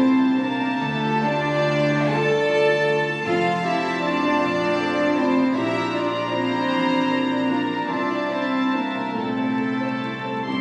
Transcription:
Already playing: double bass section C2, felt piano C2 A#2 C3 A3 D4 E4, viola section F3 G4, french horn section C4, cello section C4, clarinet E4, violin section C5 A5
0.00 felt piano A4
0.19 felt piano E4
0.37 french horn section A#3, cello section A#3, felt piano C4, clarinet D4, viola section G4, violin section A#4
0.61 felt piano C3
0.79 double bass section D2, felt piano D2, french horn section A3, cello section A3, clarinet D4, viola section F4, violin section A4
1.04 felt piano F4
1.24 cello section D4, french horn section D4, felt piano E4, clarinet F4, violin section D5
1.47 felt piano F4
1.68 felt piano A3
1.88 felt piano A2
2.07 felt piano G2, viola section F4, french horn section A4, cello section A4, clarinet D5, violin section A5
2.30 felt piano A3
2.50 felt piano A4
2.69 felt piano F4
2.88 felt piano A3
3.07 felt piano A2
3.25 double bass section F2, timpani F2, felt piano F2, viola section F3 C4, french horn section F4, cello section F4, clarinet A4, violin section F5 A5
3.46 felt piano F4
3.64 cello section E4, felt piano E4, french horn section E4, clarinet G4, violin section E5
3.84 felt piano F4
4.02 felt piano A3, cello section D4, french horn section D4, clarinet F4, violin section D5
4.22 felt piano C3
4.41 felt piano A#2
4.60 felt piano A3
4.80 felt piano A4
4.99 felt piano F4
5.17 felt piano A3, cello section C4, french horn section C4, clarinet E4, violin section C5
5.37 felt piano C3
5.54 double bass section A#1, felt piano A#1, viola section D4, cello section E4, french horn section E4, clarinet G4, violin section E5 A#5
5.75 felt piano F4
5.92 cello section D4, french horn section D4, felt piano E4, clarinet F4, violin section D5
6.13 felt piano F4
6.31 french horn section C4, cello section C4, felt piano D4, clarinet E4, violin section C5
6.52 felt piano F2
6.72 felt piano E2
6.91 felt piano D4
7.11 felt piano A#4
7.31 felt piano D5
7.49 french horn section A#3, cello section A#3, clarinet D4, felt piano F4, violin section A#4
7.70 felt piano D4
7.87 double bass section C2, felt piano C2, viola section C4 E5, french horn section D4, cello section D4, clarinet F4, violin section D5 A5
8.10 felt piano E4
8.29 french horn section C4, cello section C4, felt piano D4, clarinet E4, violin section C5
8.53 felt piano E4
8.72 french horn section A#3, cello section A#3, felt piano C4, clarinet D4, violin section A#4
8.95 felt piano C3
9.12 french horn section A3, violin section A5
9.16 felt piano A#2, cello section A3, viola section C4 E4, clarinet C4, violin section A4
9.38 felt piano C4
9.59 felt piano A4
9.81 felt piano C5
10.04 felt piano E4
10.25 felt piano C4
10.43 french horn section G3, violin section C6
10.48 felt piano C2, cello section G3, viola section C4 E4, clarinet C4, violin section G4

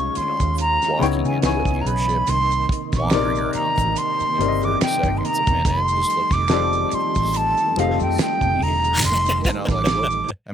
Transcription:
Already playing: upright piano G#3 C#4 D#4 F4 C#5, tonewheel organ G#3 C#4 F4, flute C#6
0.15 flute C6, muted fingered electric bass stroke, closed hi-hat, maracas
0.40 fingered electric bass D#2, kick, closed hi-hat, maracas
0.58 flute A#5, closed hi-hat, maracas
0.82 snare, maracas
0.99 fingered electric bass C#2, upright piano C#3 B3 D#4 E4 C#5, flute G5, snare, closed hi-hat
1.25 fingered electric bass C#3, flute G#5, closed hi-hat, maracas
1.42 fingered electric bass C#2, upright piano C#3 B3 D#4 E4 C#5, tonewheel organ E3 B3 D#5, flute G#5, finger snap, snare, closed hi-hat, maracas
1.65 fingered electric bass C#2, kick, maracas
1.81 flute A#5
1.86 fingered electric bass B1, flute B5, closed hi-hat
2.09 maracas
2.27 fingered electric bass C2, tonewheel organ C3 D#3 A#3 D#4, flute C6, closed hi-hat, maracas
2.51 maracas
2.69 kick, closed hi-hat
2.92 fingered electric bass A#1, flute D6, kick, snare, closed hi-hat, maracas
3.10 upright piano C3 C4 D#4 A#4, finger snap, snare, closed hi-hat, maracas
3.15 upright piano D5
3.35 maracas
3.53 flute A#5, muted fingered electric bass stroke, closed hi-hat, maracas
3.78 fingered electric bass A1, kick, maracas
3.96 flute C6, closed hi-hat, maracas
4.20 muted fingered electric bass stroke, maracas
4.38 fingered electric bass G1, upright piano C3 C4 D#4 A#4 D5, closed hi-hat
4.48 upright piano D#5
4.62 flute D6, maracas
4.81 flute G5, finger snap, muted fingered electric bass stroke, snare, closed hi-hat, maracas
5.03 fingered electric bass G1, kick, maracas
5.18 flute C6
5.25 flute A#5, closed hi-hat
5.47 fingered electric bass E1, kick, closed hi-hat, maracas
5.65 fingered electric bass F1, tonewheel organ D#3 G3 A3 D#4, flute C6, kick, closed hi-hat, maracas
5.88 maracas
6.10 closed hi-hat
6.31 fingered electric bass F1, flute D6, kick, snare, maracas
6.48 upright piano F3 C4 D#4 G4 A4, finger snap, snare, closed hi-hat, maracas
6.53 upright piano D5
6.73 maracas
6.91 flute C6, muted fingered electric bass stroke, closed hi-hat, maracas
7.15 fingered electric bass A1, kick, maracas
7.33 flute A5, closed hi-hat, maracas
7.58 maracas
7.76 fingered electric bass F1, upright piano F3 A3 C4 D#4 G4 D#5, flute F5, snare, closed hi-hat
8.00 fingered electric bass F2, flute G5, maracas
8.18 flute G5, finger snap, snare, closed hi-hat, maracas
8.41 fingered electric bass F1, kick, maracas
8.61 fingered electric bass E1, flute A#5, open hi-hat
8.84 closed hi-hat, maracas
9.02 fingered electric bass F1, flute C6, closed hi-hat, maracas
9.26 maracas
9.44 kick, closed hi-hat, maracas
9.69 fingered electric bass A1, flute D6, kick, snare, maracas
9.86 finger snap, snare, closed hi-hat, maracas
10.11 maracas

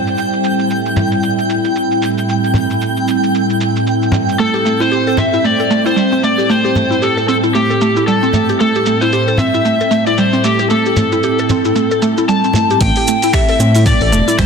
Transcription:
Already playing: ambient pad A2 G3 C4 E4 A4, synth texture G5
0.07 cabasa
0.18 cabasa
0.33 cabasa
0.44 cabasa
0.59 cabasa
0.70 cabasa
0.85 cabasa
0.96 frame drum, cabasa
1.12 cabasa
1.23 cabasa
1.38 cabasa
1.50 cabasa
1.65 cabasa
1.76 cabasa
1.91 cabasa
2.02 cabasa
2.18 cabasa
2.29 cabasa
2.44 cabasa
2.54 frame drum, cabasa
2.70 cabasa
2.81 cabasa
2.97 cabasa
3.08 cabasa
3.23 cabasa
3.35 cabasa
3.50 cabasa
3.61 cabasa
3.76 cabasa
3.87 cabasa
4.02 cabasa
4.12 frame drum, cabasa
4.29 cabasa
4.39 synth pluck A3, electric slide guitar A4, cabasa
4.54 synth pluck G4, cabasa
4.65 synth pluck A3, cabasa
4.80 synth pluck E4, electric slide guitar C5, cabasa
4.92 synth pluck G4, cabasa
5.07 synth pluck A4, cabasa
5.17 synth pluck C4, electric slide guitar E5, frame drum, cabasa
5.34 synth pluck E4, cabasa
5.45 synth pluck A3, electric slide guitar D5, cabasa
5.60 synth pluck A4, cabasa
5.71 synth pluck A3, cabasa
5.86 synth pluck E4, electric slide guitar C5, cabasa
5.96 synth pluck G3, cabasa
6.12 synth pluck C4, cabasa
6.24 synth pluck A3, electric slide guitar D5, cabasa
6.38 synth pluck G4, cabasa
6.50 synth pluck A3, electric slide guitar C5, cabasa
6.65 synth pluck G4, cabasa
6.75 synth pluck A3, frame drum, cabasa
6.91 synth pluck E4, cabasa
7.02 synth pluck G4, electric slide guitar A4, cabasa
7.17 synth pluck A4, cabasa
7.28 synth pluck C4, electric slide guitar A4, cabasa
7.43 synth pluck E4, cabasa
7.55 synth pluck A3, electric slide guitar G4, cabasa
7.70 synth pluck A4, cabasa
7.81 synth pluck A3, cabasa
7.96 synth pluck E4, cabasa
8.07 synth pluck G3, electric slide guitar A4, cabasa
8.23 synth pluck C4, cabasa
8.33 synth pluck A3, frame drum, cabasa
8.49 synth pluck G4, cabasa
8.60 synth pluck A3, electric slide guitar A4, cabasa
8.75 synth pluck G4, cabasa
8.86 synth pluck A3, cabasa
9.01 synth pluck E4, electric slide guitar C5, cabasa
9.13 synth pluck G4, cabasa
9.28 synth pluck A4, cabasa
9.38 synth pluck C4, electric slide guitar E5, frame drum, cabasa
9.54 synth pluck E4, cabasa
9.65 synth pluck A3, cabasa
9.80 synth pluck A4, cabasa
9.91 synth pluck A3, cabasa
10.07 synth pluck E4, electric slide guitar D5, cabasa
10.18 synth pluck G3, electric slide guitar C5, cabasa
10.33 synth pluck C4, cabasa
10.44 synth pluck A3, electric slide guitar G4, cabasa
10.59 synth pluck G4, cabasa
10.70 synth pluck A3, electric slide guitar A4, cabasa
10.86 synth pluck G4, cabasa
10.96 synth pluck A3, frame drum, cabasa
11.12 synth pluck E4, cabasa
11.23 synth pluck G4, cabasa
11.39 synth pluck A4, cabasa
11.49 synth pluck C4, frame drum, cabasa
11.65 synth pluck E4, cabasa
11.76 synth pluck A3, cabasa
11.91 synth pluck A4, cabasa
12.02 synth pluck A3, cabasa
12.18 synth pluck E4, cabasa
12.29 synth pluck G3, electric slide guitar A5, cabasa
12.44 synth pluck C4, cabasa
12.53 synth pluck A3, frame drum, cabasa
12.71 synth pluck G4, cabasa
12.81 analog synth bass A1, synth pluck A3, electric slide guitar G5, kick, open hi-hat, cabasa
12.93 ambient pad G3, open hi-hat
12.97 synth pluck G4
13.08 synth pluck A3, cabasa
13.22 synth pluck E4, open hi-hat, cabasa
13.33 synth pluck G4, electric slide guitar E5, finger snap, kick, open hi-hat, cabasa
13.49 synth pluck A4, open hi-hat
13.54 ambient pad E4
13.59 analog synth bass A2, synth pluck C4, cabasa
13.75 synth pluck E4, open hi-hat, cabasa
13.86 synth pluck A3, electric slide guitar D5, kick, open hi-hat, cabasa
14.00 analog synth bass A1, synth pluck A4, open hi-hat
14.11 analog synth bass E1, synth pluck A3, cabasa
14.28 synth pluck E4, cabasa
14.38 analog synth bass A1, synth pluck G3, electric slide guitar C5, finger snap, kick, open hi-hat, cabasa

